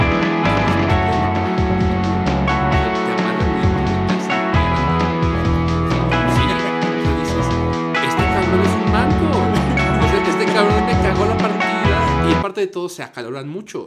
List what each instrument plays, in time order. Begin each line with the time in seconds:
Already playing: overdriven electric guitar E3 B3 D4, string machine G#4 D5 B5 E6
0.00 clean electric guitar E3 G#3 B3 E4 G#4 D5
0.12 snare
0.21 clean electric guitar B3 E4 G#4 D5, overdriven electric guitar D4, snare
0.43 picked electric bass G#1, clean electric guitar E3 G#3 B3 E4 G#4 D5, snare
0.57 snare
0.67 picked electric bass F#1, overdriven electric guitar E3, clean electric guitar B3 E4 G#4 D5, snare
0.79 snare
0.88 picked electric bass F#1, clean electric guitar F#3 A3 E4 F#4 C#5, overdriven electric guitar C#4, kick, open hi-hat
1.13 picked electric bass E1, open hi-hat
1.24 picked electric bass F#2
1.35 snare, open hi-hat
1.58 kick, open hi-hat
1.70 picked electric bass F#1
1.80 picked electric bass F#1, kick, open hi-hat
2.04 open hi-hat
2.25 picked electric bass C#2, snare, open hi-hat
2.47 clean electric guitar F#3 A3 E4 F#4 C#5, open hi-hat
2.60 picked electric bass C#2
2.71 clean electric guitar F#3 A3 E4 F#4 C#5, overdriven electric guitar C#4, kick, open hi-hat
2.95 open hi-hat
3.18 snare, open hi-hat
3.40 kick, open hi-hat
3.63 picked electric bass F#1, kick, open hi-hat
3.74 picked electric bass C#2
3.86 picked electric bass F#1, open hi-hat
4.09 snare, open hi-hat
4.30 clean electric guitar F#3 A3 E4 F#4 C#5, open hi-hat
4.53 picked electric bass E1, clean electric guitar E3 B3 E4 G#4 B4, kick, open hi-hat
4.76 picked electric bass C#2, open hi-hat
4.88 picked electric bass E2
5.00 snare, open hi-hat
5.23 kick, open hi-hat
5.33 picked electric bass E1
5.45 picked electric bass E1, kick, open hi-hat
5.68 open hi-hat
5.90 picked electric bass B1, snare, open hi-hat
6.12 clean electric guitar E3 B3 E4 G#4 B4, open hi-hat
6.24 picked electric bass B1
6.35 clean electric guitar E3 B3 E4 G#4 B4, kick, open hi-hat
6.59 open hi-hat
6.82 snare, open hi-hat
6.94 snare
7.05 kick, open hi-hat
7.28 picked electric bass E1, open hi-hat
7.39 picked electric bass B1
7.51 picked electric bass E1, open hi-hat
7.73 open hi-hat
7.95 clean electric guitar E3 B3 E4 G#4 B4, open hi-hat
8.17 picked electric bass F#1, clean electric guitar F#3 A3 E4 F#4, overdriven electric guitar C#4, kick, open hi-hat
8.21 overdriven electric guitar A4, clean electric guitar C#5
8.42 picked electric bass E1, open hi-hat
8.53 picked electric bass F#2
8.64 snare, open hi-hat
8.77 snare
8.87 kick, open hi-hat
8.98 picked electric bass F#1
9.10 picked electric bass F#1, kick, open hi-hat
9.33 open hi-hat
9.55 picked electric bass C#2, snare, open hi-hat
9.77 clean electric guitar F#3 A3 E4 F#4 C#5, open hi-hat
9.89 picked electric bass C#2
10.00 clean electric guitar F#3 A3 E4 F#4 C#5, overdriven electric guitar C#4 A4, kick, open hi-hat
10.25 open hi-hat
10.47 snare, open hi-hat
10.70 kick, open hi-hat
10.93 picked electric bass F#1, kick, open hi-hat
11.04 picked electric bass C#2
11.15 picked electric bass F#1, open hi-hat
11.39 snare, open hi-hat
11.60 clean electric guitar F#3 A3 E4 F#4 C#5, open hi-hat
11.83 picked electric bass E1, clean electric guitar E3 B3 E4 G#4, kick, open hi-hat
11.88 clean electric guitar B4
12.07 picked electric bass C#2, open hi-hat
12.19 picked electric bass E2
12.31 snare, open hi-hat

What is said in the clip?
te, te pueden amargar muy duro. O sea, te amargan muy duro y te hacen odiar al- a, tus, tus miembros del equipo. Sí, o sea, dices, este cabrón es un manco. O sea, este cabrón me cagó la partida y aparte de todo se acaloran mucho.